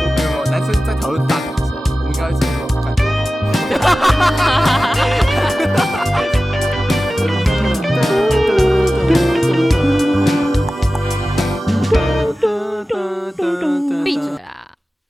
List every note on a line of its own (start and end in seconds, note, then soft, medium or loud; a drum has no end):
0.00 2.94 A#3 medium
0.00 2.94 C4 medium
0.00 2.94 D#4 medium
0.00 2.94 G4 medium
0.00 0.98 D#5 medium
0.05 0.31 C2 medium
0.17 0.35 C3 medium
0.17 0.36 D#3 medium
0.17 0.36 A#3 medium
0.17 0.36 D4 medium
0.17 snare loud
0.17 closed hi-hat medium
0.17 tambourine loud
0.46 0.72 C3 medium
0.46 closed hi-hat medium
0.74 1.00 C2 medium
0.74 kick loud
0.74 closed hi-hat medium
1.02 closed hi-hat medium
1.17 1.29 C3 medium
1.29 1.48 C3 medium
1.29 1.48 D#3 medium
1.29 1.48 A#3 medium
1.29 1.48 D4 medium
1.29 snare loud
1.29 closed hi-hat medium
1.29 tambourine loud
1.46 muted fingered electric bass stroke soft
1.57 1.72 C2 medium
1.57 kick medium
1.57 closed hi-hat medium
1.85 2.26 C2 medium
1.85 kick medium
1.85 closed hi-hat medium
2.14 closed hi-hat medium
2.30 2.55 C2 medium
2.41 2.60 C3 medium
2.41 2.60 D#3 medium
2.41 2.60 A#3 medium
2.41 2.61 D4 medium
2.41 snare loud
2.41 closed hi-hat medium
2.41 tambourine loud
2.69 2.96 A#1 medium
2.69 kick medium
2.69 closed hi-hat medium
2.97 3.24 G#1 medium
2.97 5.18 A#3 medium
2.97 5.18 C4 medium
2.97 5.18 D#4 medium
2.97 3.20 G4 medium
2.97 5.19 G4 medium
2.97 3.20 G#4 medium
2.97 3.20 C5 medium
2.97 3.51 D#5 medium
2.97 kick loud
2.97 closed hi-hat medium
3.26 closed hi-hat medium
3.41 3.53 G#2 medium
3.41 3.81 G4 medium
3.41 3.82 C5 medium
3.53 3.72 G#2 medium
3.53 3.72 G3 medium
3.53 3.72 C4 medium
3.53 3.73 D#4 medium
3.53 3.82 C5 medium
3.53 snare medium
3.53 closed hi-hat medium
3.53 tambourine loud
3.69 muted fingered electric bass stroke soft
3.82 3.96 G#1 medium
3.82 4.11 C5 medium
3.82 closed hi-hat medium
4.09 4.50 G#1 medium
4.09 4.38 D#5 medium
4.09 kick medium
4.09 closed hi-hat medium
4.25 4.73 G4 medium
4.25 4.74 D#5 medium
4.37 4.65 D#5 medium
4.37 closed hi-hat medium
4.53 4.79 G#1 medium
4.65 4.84 G#2 medium
4.65 4.84 G3 medium
4.65 4.84 C4 medium
4.65 4.85 D#4 medium
4.65 4.94 F5 medium
4.65 snare loud
4.65 closed hi-hat medium
4.65 tambourine loud
4.93 5.19 G#1 medium
4.93 5.21 F5 medium
4.93 closed hi-hat medium
5.20 5.48 G1 medium
5.20 7.42 B3 medium
5.20 7.42 D4 medium
5.20 5.43 F4 medium
5.20 7.42 F4 medium
5.20 5.43 G4 medium
5.20 7.43 G4 medium
5.20 5.43 B4 medium
5.20 5.75 D5 medium
5.20 kick loud
5.20 closed hi-hat medium
5.50 closed hi-hat medium
5.65 5.77 G2 medium
5.65 6.06 F4 medium
5.65 6.06 G4 medium
5.65 6.07 B4 medium
5.77 5.96 G2 medium
5.77 5.96 F3 medium
5.77 5.97 B3 medium
5.77 5.97 D4 medium
5.77 5.98 G5 loud
5.77 snare loud
5.77 closed hi-hat medium
5.77 tambourine loud
5.94 muted fingered electric bass stroke soft
5.99 6.17 F5 medium
6.06 6.20 G1 medium
6.06 closed hi-hat medium
6.17 6.35 D5 medium
6.34 6.74 G1 medium
6.34 6.54 B4 medium
6.34 kick medium
6.34 closed hi-hat medium
6.49 6.98 F4 medium
6.49 6.98 G4 medium
6.49 6.98 B4 medium
6.49 6.72 D5 medium
6.62 closed hi-hat medium
6.73 6.91 B4 medium
6.77 7.03 G1 medium
6.89 7.08 G2 medium
6.89 7.08 F3 medium
6.89 7.08 B3 medium
6.89 7.09 D4 medium
6.89 7.08 D5 medium
6.89 snare loud
6.89 closed hi-hat medium
6.89 tambourine loud
7.10 7.29 A#4 medium
7.18 7.44 G2 medium
7.18 closed hi-hat medium
7.29 7.47 B4 medium
7.45 7.72 C2 medium
7.45 9.66 A#3 medium
7.45 9.67 C4 medium
7.45 7.67 D#4 medium
7.45 9.66 D#4 medium
7.45 9.67 G4 medium
7.45 7.67 A#4 medium
7.45 7.64 C5 medium
7.45 7.68 D5 medium
7.45 kick loud
7.45 closed hi-hat medium
7.65 7.70 C5 medium
7.74 closed hi-hat medium
7.84 8.32 D#5 medium
7.88 8.01 C3 medium
7.88 8.29 A#4 medium
7.88 8.30 D#5 medium
8.01 8.20 C3 medium
8.01 8.20 D#3 medium
8.01 8.20 A#3 medium
8.01 8.21 D4 medium
8.01 snare loud
8.01 closed hi-hat medium
8.01 tambourine medium
8.17 muted fingered electric bass stroke soft
8.29 8.44 C2 medium
8.29 9.13 A#4 medium
8.29 closed hi-hat medium
8.46 muted fingered electric bass stroke soft
8.59 8.99 C2 medium
8.59 kick medium
8.59 closed hi-hat medium
8.73 9.21 A#4 medium
8.73 9.22 D5 medium
8.87 closed hi-hat medium
9.02 9.28 C2 medium
9.11 9.32 C3 medium
9.11 9.32 D#3 medium
9.11 9.15 B4 medium
9.15 9.33 A#3 medium
9.15 9.33 D4 medium
9.15 9.34 C5 medium
9.15 snare loud
9.15 closed hi-hat medium
9.15 tambourine loud
9.35 9.53 A#4 medium
9.42 9.68 C3 medium
9.42 closed hi-hat medium
9.54 9.72 A#4 medium
9.69 9.96 G1 medium
9.69 11.90 B3 medium
9.69 11.90 D4 medium
9.69 9.91 F4 medium
9.69 11.91 F4 medium
9.69 9.92 G4 medium
9.69 11.91 G4 medium
9.69 9.92 B4 medium
9.69 kick loud
9.69 closed hi-hat medium
9.73 11.35 B4 medium
9.99 closed hi-hat medium
10.14 10.25 G2 medium
10.14 10.54 F4 medium
10.14 10.55 G4 medium
10.14 10.55 B4 medium
10.26 10.44 G2 medium
10.26 10.45 F3 medium
10.26 10.45 B3 medium
10.26 10.45 D4 medium
10.26 snare loud
10.26 closed hi-hat medium
10.26 tambourine loud
10.42 muted fingered electric bass stroke soft
10.54 10.69 G1 medium
10.54 kick medium
10.54 closed hi-hat medium
10.70 muted fingered electric bass stroke soft
10.82 11.23 G1 medium
10.82 kick medium
10.82 closed hi-hat medium
10.97 11.46 F4 medium
10.97 11.46 G4 medium
10.97 11.46 B4 medium
11.11 closed hi-hat medium
11.26 11.52 G1 medium
11.38 11.56 G2 medium
11.38 11.56 F3 medium
11.38 11.57 B3 medium
11.38 11.57 D4 medium
11.38 snare loud
11.38 closed hi-hat medium
11.38 tambourine loud
11.67 11.92 G2 medium
11.67 snare medium
11.83 snare medium
11.94 12.20 C2 medium
11.94 12.17 C3 medium
11.94 12.17 D#3 medium
11.94 12.20 A#3 medium
11.94 12.18 A#3 medium
11.94 12.20 D4 medium
11.94 12.21 D4 medium
11.94 12.18 D4 medium
11.94 12.20 D#4 medium
11.94 12.20 G4 medium
11.94 12.20 A#4 medium
11.94 12.21 D#5 medium
11.94 kick loud
11.94 floor tom loud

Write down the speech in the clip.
我没有没有，男生在讨论大屌的时候，我们应该只会说干好好。闭嘴啦！